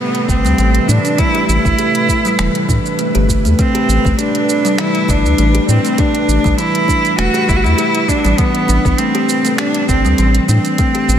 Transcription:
Already playing: A2 C3 G3 A3 B4
0.00 B3
0.15 closed hi-hat
0.28 G1 C4, kick, shaker
0.45 D2 G3, shaker
0.58 A1 E3, closed hi-hat, shaker
0.75 closed hi-hat
0.88 A2 D4, shaker
1.05 closed hi-hat, shaker
1.18 A3 E4, kick, closed hi-hat, shaker
1.35 G4, closed hi-hat
1.49 A1 E4, shaker
1.65 A1 A3, kick, shaker
1.79 G4, closed hi-hat, shaker
1.95 closed hi-hat
2.09 kick, shaker
2.25 G3, closed hi-hat, shaker
2.39 E1 E3, finger snap, closed hi-hat, shaker
2.55 closed hi-hat
2.69 A2 D4, kick, shaker
2.86 shaker
2.99 A3, closed hi-hat, shaker
3.15 G1 G4, closed hi-hat
3.29 kick, shaker
3.45 E2 A3, closed hi-hat, shaker
3.59 A3 C4, kick, closed hi-hat, shaker
3.75 G4, closed hi-hat
3.89 A1, shaker
4.05 A1 A3, kick, shaker
4.19 D4 G4, closed hi-hat, shaker
4.35 closed hi-hat
4.49 shaker
4.65 G3, closed hi-hat, shaker
4.78 E3 E4, finger snap, closed hi-hat, shaker
4.95 closed hi-hat
5.08 G1 D4, kick, shaker
5.25 D2, shaker
5.38 A1 A3, closed hi-hat, shaker
5.55 G4, closed hi-hat
5.68 A2 C4, shaker
5.85 A3, closed hi-hat, shaker
5.98 D4 G4, kick, closed hi-hat, shaker
6.15 closed hi-hat
6.28 A1, shaker
6.44 A1 G3, kick, shaker
6.58 E3 E4, closed hi-hat, shaker
6.75 closed hi-hat
6.88 D4, kick, shaker
7.05 closed hi-hat, shaker
7.18 E1 A3 F#4, finger snap, closed hi-hat, shaker
7.34 G4, closed hi-hat
7.49 G1 E4, kick, shaker
7.56 F#4
7.64 E2 A3 E4, shaker
7.78 G4, closed hi-hat, shaker
7.95 closed hi-hat
8.08 D4, kick, shaker
8.25 A1 G3, closed hi-hat, shaker
8.38 E3 B3, kick, closed hi-hat, shaker
8.55 closed hi-hat
8.68 A1 D4, shaker
8.85 A1, kick, shaker
8.98 A3 C4, closed hi-hat, shaker
9.15 G4, closed hi-hat
9.29 shaker
9.45 A3, closed hi-hat, shaker
9.58 D4 G4, finger snap, closed hi-hat, shaker
9.74 closed hi-hat
9.88 G1 C4, kick, shaker
10.05 D2 G3, shaker
10.18 A1 E3, closed hi-hat, shaker
10.35 closed hi-hat
10.48 A2 C4 D4, shaker
10.65 closed hi-hat, shaker
10.78 A3, kick, closed hi-hat, shaker
10.95 G4, closed hi-hat
11.08 A1, shaker

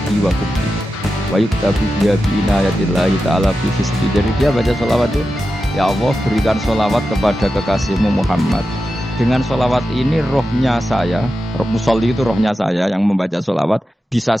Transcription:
0.06 A1 A2 E3, snare, crash
0.31 C2 C3 G3 C4, kick, crash
0.55 A1 A2 E3 A3, kick, crash
0.79 muted distorted electric guitar stroke, crash
1.03 G1 G2 D3 G3, snare, crash
1.28 muted distorted electric guitar stroke, muted picked electric bass stroke, crash
1.52 A1 A2 E3 A3, kick, crash
1.75 D2 D3 A3 D4, kick, crash
1.99 A1 A2 E3, snare, crash
2.24 A1 A2 E3 A3, kick, crash
2.48 C2 C3 G3 C4, kick, crash
2.71 A1 A2 E3, crash
2.95 B1 B2 F#3 B3, snare, crash
3.19 A1 A2 E3, crash
3.43 B1 B2 F#3 B3, kick, crash
3.67 crash
3.93 snare
4.16 G1 G2 D3 G3, mid tom
4.28 floor tom
4.40 D2 D3 A3 F5, kick, closed hi-hat
4.45 D4
4.65 D2, kick, closed hi-hat
4.89 D2 E5, snare, closed hi-hat
5.12 D2 D4 D5, kick, closed hi-hat
5.17 D3 A3
5.37 G1 G2 D3 F5, closed hi-hat
5.42 G3
5.61 G1 G5, kick, closed hi-hat
5.85 G5, closed hi-hat
5.89 B1, snare
6.10 C#2 G3 F5, closed hi-hat
6.15 G2 D3
6.36 D2 D3 G5, kick, closed hi-hat
6.41 A3 D4
6.62 D2 F5, kick, closed hi-hat
6.90 D2, snare, closed hi-hat
7.13 B1 D4 G5, kick, closed hi-hat
7.18 D3 A3
7.40 C2 A2 A5, kick
7.45 E3 A3
7.55 kick
7.70 C2
7.82 kick
7.96 D2, kick
8.23 G1 A2 E3 A3, kick
8.38 snare
8.50 A1 A2 E3 A5, kick, floor tom, crash
8.56 A3

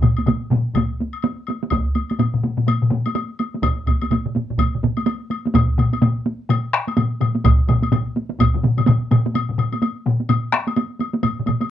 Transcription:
0.01 taiko, taiko low-mid, taiko mid, taiko high, high woodblock
0.17 taiko high, high woodblock
0.26 taiko low-mid, taiko mid, taiko high, high woodblock
0.50 taiko low-mid, taiko mid, taiko high
0.74 taiko, taiko low-mid, taiko mid, taiko high, high woodblock
1.00 taiko high
1.13 high woodblock
1.23 taiko high, high woodblock
1.47 taiko high, high woodblock
1.64 taiko high
1.71 taiko, taiko high, high woodblock
1.95 taiko high, high woodblock
2.10 taiko high, high woodblock
2.19 taiko low-mid, taiko high, high woodblock
2.34 taiko low-mid
2.43 taiko low-mid, taiko high
2.57 taiko low-mid, taiko high
2.67 taiko low-mid, taiko high, high woodblock
2.82 taiko low-mid
2.90 taiko low-mid, taiko high
3.06 taiko high, high woodblock
3.15 taiko high, high woodblock
3.39 taiko high, high woodblock
3.54 taiko high
3.62 taiko, taiko high, high woodblock
3.87 taiko, taiko high, high woodblock
4.01 taiko high, high woodblock
4.11 taiko mid, taiko high, high woodblock
4.26 taiko mid
4.35 taiko mid, taiko high
4.51 taiko mid
4.58 taiko, taiko mid, taiko high, high woodblock
4.75 taiko mid
4.83 taiko mid, taiko high
4.97 taiko high, high woodblock
5.06 taiko high, high woodblock
5.30 taiko high, high woodblock
5.46 taiko high
5.54 taiko, taiko low-mid, taiko high, high woodblock
5.78 taiko low-mid, taiko high, high woodblock
5.93 taiko high, high woodblock
6.02 taiko low-mid, taiko high, high woodblock
6.26 taiko high
6.49 taiko low-mid, taiko high, high woodblock
6.73 taiko rim
6.88 taiko high, high woodblock
6.97 taiko low-mid, taiko high, high woodblock
7.21 taiko low-mid, taiko high, high woodblock
7.35 taiko high
7.44 taiko, taiko low-mid, taiko mid, taiko high, high woodblock
7.68 taiko, taiko low-mid, taiko mid, taiko high, high woodblock
7.82 taiko high, high woodblock
7.92 taiko low-mid, taiko mid, taiko high, high woodblock
8.16 taiko high
8.30 taiko high
8.39 taiko, taiko low-mid, taiko mid, taiko high, high woodblock
8.54 taiko low-mid, taiko mid
8.63 taiko low-mid, taiko mid, taiko high
8.77 taiko low-mid, taiko mid, taiko high, high woodblock
8.86 taiko low-mid, taiko mid, taiko high, high woodblock
9.11 taiko low-mid, taiko mid, taiko high, high woodblock
9.26 taiko high
9.34 taiko low-mid, taiko high, high woodblock
9.49 taiko low-mid
9.58 taiko low-mid, high woodblock
9.73 taiko high, high woodblock
9.82 taiko high, high woodblock
10.06 taiko low-mid, taiko high
10.20 taiko high
10.29 taiko low-mid, taiko high, high woodblock
10.53 taiko rim, taiko high
10.67 taiko high, high woodblock
10.76 taiko high, high woodblock
10.99 taiko high, high woodblock
11.13 taiko high
11.23 taiko mid, taiko high, high woodblock
11.40 taiko mid
11.46 taiko mid, taiko high, high woodblock
11.61 taiko high, high woodblock

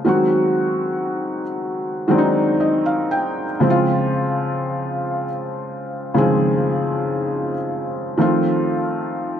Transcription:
0.05 D#3 F#3 G#3 C4 F#4
2.08 D#3 F#3 G#3 C4 D4
2.18 D#4
2.60 D#5
2.86 F5
3.11 G5
3.60 C#3 F3 G#3 C4 E4
3.70 F4
6.14 C#3 D#3 G#3 C4 G#4
6.22 F3
8.17 D#3 F3 A3 C4 F4

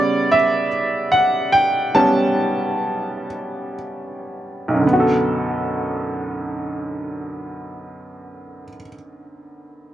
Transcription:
Already playing: C#3 G3 B3 C#5 D5
0.32 E5
1.12 F#5
1.52 G5
1.95 G3 B3 C#4 A5
4.68 B1
4.74 F#2
4.81 D3
4.87 B3
4.93 F#4
5.00 A4

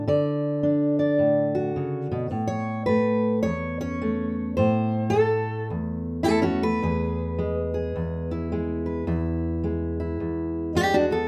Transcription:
0.07 D3 D5
0.63 D4
0.99 D5
1.19 A2
1.55 F#4
1.76 C#3
2.12 B2
2.29 A2 B4
2.47 C#5
2.86 A3 B4
3.43 E2 C#5
3.81 C#4 C#5
4.02 A3
4.57 A2 C5
5.10 A3 A4
5.70 E2
6.23 A3 E4 A4
6.42 C#4 F#4
6.63 A3 B4
6.83 E2 G#4
7.39 G#3
7.74 G#4
7.96 E2
8.31 E4
8.52 G#3
8.86 B4
9.07 E2 E4
9.64 G#3
10.00 E4
10.20 E2
10.75 G#3 D4 G4
10.94 D4 F#4
11.11 B3 A4

